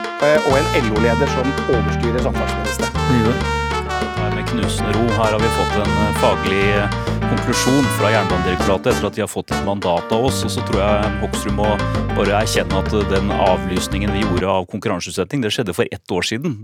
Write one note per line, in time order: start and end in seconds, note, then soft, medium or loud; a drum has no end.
0.00 0.18 F4 medium
0.04 high bongo medium
0.04 high conga soft
0.04 high timbale medium
0.19 0.45 A#3 medium
0.19 0.45 A#4 medium
0.19 0.35 C5 loud
0.19 0.45 D5 medium
0.19 high conga soft
0.19 high timbale medium
0.35 0.50 A#4 loud
0.35 high bongo medium
0.35 high conga loud
0.35 high timbale medium
0.50 0.93 A#1 loud
0.50 0.75 A#3 medium
0.50 0.75 G4 medium
0.50 0.79 A4 loud
0.50 0.75 D5 medium
0.50 high bongo soft
0.50 high conga soft
0.50 low conga medium
0.50 high timbale medium
0.66 high bongo medium
0.66 high conga soft
0.80 0.93 G3 medium
0.80 0.93 G4 medium
0.80 0.89 G4 medium
0.80 0.93 G5 medium
0.80 high bongo soft
0.80 high conga soft
0.80 high timbale medium
0.95 1.67 D#2 medium
0.95 1.21 A#3 medium
0.95 1.21 A#4 medium
0.95 1.30 A#4 loud
0.95 1.21 D5 medium
0.95 high bongo soft
0.95 low bongo medium
0.95 high conga soft
0.95 high timbale loud
1.11 high bongo soft
1.11 high conga medium
1.27 1.39 G3 medium
1.27 1.39 G4 medium
1.27 1.43 A4 medium
1.27 1.40 G5 medium
1.27 high bongo medium
1.27 high conga soft
1.27 high timbale medium
1.42 1.67 A#3 medium
1.42 2.00 G4 medium
1.42 1.67 A#4 medium
1.42 1.67 D5 medium
1.42 high conga soft
1.58 high bongo medium
1.58 high conga loud
1.58 high timbale medium
1.72 2.15 D#2 loud
1.72 1.85 G3 medium
1.72 1.86 G4 medium
1.72 1.86 G5 medium
1.72 high bongo soft
1.72 high timbale medium
1.88 2.00 G3 medium
1.88 2.01 G4 medium
1.88 2.01 G5 medium
1.88 high bongo medium
1.88 high conga soft
2.03 2.28 A#3 medium
2.03 2.28 A#4 medium
2.03 2.29 D5 medium
2.03 high bongo soft
2.03 high conga soft
2.03 high timbale medium
2.18 2.89 C2 medium
2.18 high bongo soft
2.18 low bongo medium
2.18 high conga medium
2.18 high timbale medium
2.18 low timbale medium
2.33 2.59 G3 medium
2.33 2.63 F4 medium
2.33 2.59 G4 medium
2.33 2.59 G5 medium
2.33 high bongo soft
2.33 high conga medium
2.49 high bongo medium
2.49 high conga soft
2.49 high timbale medium
2.64 2.89 A#3 medium
2.64 2.89 A#4 medium
2.64 2.89 C5 medium
2.64 2.72 C5 loud
2.64 high conga soft
2.64 high timbale medium
2.79 2.88 A#4 loud
2.79 high bongo medium
2.79 high conga loud
2.79 high timbale medium
2.94 3.37 D#2 loud
2.94 3.20 A#3 medium
2.94 3.20 G4 medium
2.94 3.30 A4 loud
2.94 3.20 C5 medium
2.94 high bongo soft
2.94 high conga soft
2.94 low conga medium
2.94 high timbale medium
3.10 high bongo medium
3.10 high conga soft
3.24 3.37 G3 medium
3.24 3.38 G4 medium
3.24 3.42 G4 medium
3.24 3.38 G5 medium
3.24 high bongo soft
3.24 high conga soft
3.24 high timbale medium
3.40 4.11 D2 medium
3.40 3.65 A#3 medium
3.40 3.66 A#4 medium
3.40 3.70 A#4 loud
3.40 3.66 C5 medium
3.40 high bongo soft
3.40 low bongo medium
3.40 high conga soft
3.40 high timbale loud
3.56 high bongo soft
3.70 3.83 F#3 medium
3.70 3.83 F#4 medium
3.70 3.79 A4 medium
3.70 3.84 F#5 medium
3.70 high bongo medium
3.70 high conga soft
3.70 high timbale medium
3.86 4.11 A3 medium
3.86 4.45 F#4 medium
3.86 4.11 A4 medium
3.86 4.11 D5 medium
3.86 high conga soft
4.01 high bongo medium
4.01 high conga loud
4.01 high timbale medium
4.16 4.59 A1 medium
4.16 4.30 F#3 medium
4.16 4.30 F#4 medium
4.16 4.30 F#5 medium
4.16 high bongo soft
4.16 high conga soft
4.16 high timbale medium
4.32 4.44 F#3 medium
4.32 4.45 F#4 medium
4.32 4.45 F#5 medium
4.32 high bongo medium
4.32 high conga soft
4.47 4.72 A3 medium
4.47 4.72 A4 medium
4.47 4.72 D5 medium
4.47 high bongo soft
4.47 high conga soft
4.47 high timbale loud
4.62 5.33 G1 medium
4.62 high bongo soft
4.62 low bongo medium
4.62 high conga medium
4.62 high timbale medium
4.62 low timbale medium
4.78 5.03 G3 medium
4.78 5.07 F4 medium
4.78 5.03 G4 medium
4.78 5.03 G5 medium
4.78 high bongo soft
4.78 high conga medium
4.93 high bongo medium
4.93 high conga soft
4.93 high timbale loud
5.08 5.33 A#3 medium
5.08 5.33 A#4 medium
5.08 5.17 C5 loud
5.08 5.34 D5 medium
5.08 high conga soft
5.08 high timbale medium
5.24 5.31 A#4 medium
5.24 high bongo medium
5.24 high conga loud
5.24 high timbale medium
5.39 5.81 D2 loud
5.39 5.65 A#3 medium
5.39 5.64 G4 medium
5.39 5.68 A4 loud
5.39 5.65 D5 medium
5.39 high bongo soft
5.39 high conga soft
5.39 low conga medium
5.39 high timbale medium
5.54 high bongo medium
5.54 high conga soft
5.70 5.82 G3 medium
5.70 5.82 G4 medium
5.70 5.77 G4 medium
5.70 5.83 G5 medium
5.70 high bongo soft
5.70 high conga soft
5.70 high timbale medium
5.84 6.55 D#2 medium
5.84 6.10 A#3 medium
5.84 6.10 A#4 medium
5.84 6.14 A#4 loud
5.84 6.10 D5 medium
5.84 high bongo soft
5.84 low bongo medium
5.84 high timbale loud
5.84 low timbale medium
6.00 high bongo soft
6.00 high conga medium
6.15 6.28 G3 medium
6.15 6.28 G4 medium
6.15 6.35 A4 loud
6.15 6.28 G5 medium
6.15 high bongo medium
6.15 high conga soft
6.15 high timbale medium
6.31 6.56 A#3 medium
6.31 6.93 G4 medium
6.31 6.56 A#4 medium
6.31 6.56 D5 medium
6.31 high conga soft
6.46 high bongo medium
6.46 high conga loud
6.46 high timbale medium
6.61 7.04 A#1 loud
6.61 6.74 G3 medium
6.61 6.74 G4 medium
6.61 6.74 G5 loud
6.61 high bongo soft
6.61 high conga soft
6.61 high timbale medium
6.76 6.89 G3 medium
6.76 6.89 G4 medium
6.76 6.90 G5 medium
6.76 high bongo medium
6.76 high conga soft
6.92 7.17 A#3 medium
6.92 7.17 A#4 medium
6.92 7.17 D5 medium
6.92 high bongo soft
6.92 high conga soft
6.92 high timbale loud
7.07 7.78 A1 medium
7.07 high bongo soft
7.07 low bongo medium
7.07 high conga medium
7.07 high timbale medium
7.07 low timbale medium
7.22 7.47 G3 loud
7.22 7.51 E4 medium
7.22 7.47 G4 medium
7.22 7.47 G5 medium
7.22 high bongo soft
7.22 high conga medium
7.37 high bongo medium
7.37 high conga soft
7.37 high timbale medium
7.53 7.78 C#4 medium
7.53 7.95 B4 loud
7.53 7.78 C#5 medium
7.53 7.79 E5 medium
7.53 high conga soft
7.53 high timbale medium
7.68 high bongo medium
7.68 high conga loud
7.68 high timbale medium
7.83 8.26 A2 loud
7.83 8.08 C#4 medium
7.83 8.09 C#5 medium
7.83 8.09 E5 medium
7.83 high bongo soft
7.83 high conga soft
7.83 low conga medium
7.83 high timbale medium
7.98 8.32 A4 loud
7.98 high bongo medium
7.98 high conga soft
8.14 8.27 G3 medium
8.14 8.26 G4 medium
8.14 8.27 G5 medium
8.14 high bongo soft
8.14 high conga soft
8.14 high timbale medium
8.29 8.57 D2 medium
8.29 8.55 C#4 medium
8.29 8.60 F#4 medium
8.29 8.55 C#5 medium
8.29 8.55 E5 medium
8.29 high bongo soft
8.29 low bongo medium
8.29 high conga soft
8.29 high timbale loud
8.29 low timbale medium
8.45 high bongo soft
8.45 high conga medium
8.59 8.71 D2 loud
8.59 8.70 D4 loud
8.59 8.70 G4 medium
8.59 8.68 G4 loud
8.59 8.70 A4 loud
8.59 low bongo loud
8.59 high conga medium
8.59 high timbale loud
8.90 9.01 D2 medium
8.90 9.00 D4 loud
8.90 9.00 G4 medium
8.90 8.98 G4 medium
8.90 9.00 A4 medium
8.90 low bongo loud
8.90 high conga loud
8.90 high timbale loud
9.51 9.62 D2 medium
9.51 9.61 D4 loud
9.51 9.61 F#4 medium
9.51 9.59 F#4 medium
9.51 9.61 A4 loud
9.51 low bongo medium
9.51 high conga loud
9.51 high timbale loud
9.82 high bongo medium
9.82 high conga soft
9.82 high timbale medium
9.97 10.22 A#3 medium
9.97 10.23 A#4 medium
9.97 10.23 D5 medium
9.97 high conga soft
9.97 high timbale medium
10.12 high bongo medium
10.12 high conga medium
10.12 high timbale medium
10.27 10.70 G2 loud
10.27 10.53 A#3 medium
10.27 10.53 A#4 medium
10.27 10.53 D5 medium
10.27 high bongo soft
10.27 high conga soft
10.27 low conga medium
10.27 high timbale medium
10.42 high bongo medium
10.42 high conga soft
10.42 low conga medium
10.58 10.83 A#3 medium
10.58 10.83 A#4 medium
10.58 10.83 D5 medium
10.58 high bongo soft
10.58 high conga soft
10.58 high timbale medium
10.73 11.43 C2 medium
10.73 high bongo soft
10.73 low bongo medium
10.73 high conga soft
10.73 high timbale loud
10.73 low timbale medium
10.87 11.00 G3 medium
10.87 11.00 G4 medium
10.87 11.01 G5 medium
10.87 high bongo soft
10.87 high conga medium
11.03 11.28 G3 medium
11.03 11.29 G4 medium
11.03 11.29 G5 medium
11.03 high bongo medium
11.03 high conga soft
11.03 high timbale medium
11.19 high conga soft
11.33 11.59 C4 medium
11.33 11.59 C5 medium
11.33 11.59 D5 medium
11.33 high bongo medium
11.33 high conga loud
11.33 high timbale medium
11.49 11.77 C2 loud
11.49 high bongo soft
11.49 high conga soft
11.49 high timbale medium
11.64 11.77 G3 medium
11.64 11.77 G4 medium
11.64 11.77 G5 medium
11.64 high bongo medium
11.64 high conga soft
11.79 11.93 A1 medium
11.79 12.04 C4 medium
11.79 12.04 C5 medium
11.79 12.04 D5 medium
11.79 high bongo soft
11.79 high conga soft
11.79 high timbale medium
11.94 12.65 G1 medium
11.94 high bongo soft
11.94 low bongo medium
11.94 high conga medium
11.94 high timbale medium
11.94 low timbale medium
12.09 12.34 G3 medium
12.09 12.34 G4 medium
12.09 12.34 G5 medium
12.09 high bongo soft
12.09 high conga medium
12.24 high bongo medium
12.24 high conga soft
12.24 high timbale medium
12.40 12.65 A#3 medium
12.40 12.65 A#4 medium
12.40 12.65 D5 medium
12.40 high conga soft
12.40 high timbale medium
12.55 high bongo medium
12.55 high conga loud
12.55 high timbale medium
12.70 13.13 D2 loud
12.70 12.95 A#3 medium
12.70 12.95 A#4 medium
12.70 12.95 D5 medium
12.70 high bongo soft
12.70 high conga soft
12.70 low conga medium
12.70 high timbale loud
12.86 high bongo medium
12.86 high conga soft
12.86 low conga medium
13.00 13.26 A#3 medium
13.00 13.26 A#4 medium
13.00 13.26 D5 medium
13.00 high bongo soft
13.00 high conga soft
13.00 high timbale medium
13.15 13.86 C2 medium
13.15 high bongo soft
13.15 low bongo medium
13.15 high conga soft
13.15 high timbale loud
13.30 13.43 G3 medium
13.30 13.43 G4 medium
13.30 13.44 G5 medium
13.30 high bongo soft
13.30 high conga medium
13.46 13.71 G3 medium
13.46 13.72 G4 medium
13.46 13.72 G5 medium
13.46 high bongo medium
13.46 high conga soft
13.46 high timbale medium
13.62 high conga soft
13.76 14.02 C4 medium
13.76 14.02 C5 medium
13.76 14.02 D5 medium
13.76 high bongo medium
13.76 high conga loud
13.76 high timbale medium
13.91 14.20 C2 loud
13.91 high bongo soft
13.91 high conga soft
13.91 high timbale medium
14.07 14.20 G3 medium
14.07 14.20 G4 medium
14.07 14.20 G5 medium
14.07 high bongo medium
14.07 high conga soft
14.22 14.36 A1 medium
14.22 14.42 C4 medium
14.22 14.42 C5 medium
14.22 14.42 D5 medium
14.22 high bongo soft
14.22 high conga soft
14.22 high timbale loud
14.37 14.42 G1 medium
14.37 high bongo soft
14.37 low bongo medium
14.37 high conga medium
14.37 high timbale medium
14.37 low timbale medium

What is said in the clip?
eh, og en LO-leder som overstyrer samferdselsministeren. Nygaard. Ja, Det tar jeg med knusende ro. Her har vi fått en eh, faglig eh, konklusjon fra Jernbanedirektoratet etter at de har fått et mandat av oss. og Så tror jeg Hoksrud må bare erkjenne at den avlysningen vi gjorde av konkurranseutsetting, det skjedde for ett år siden.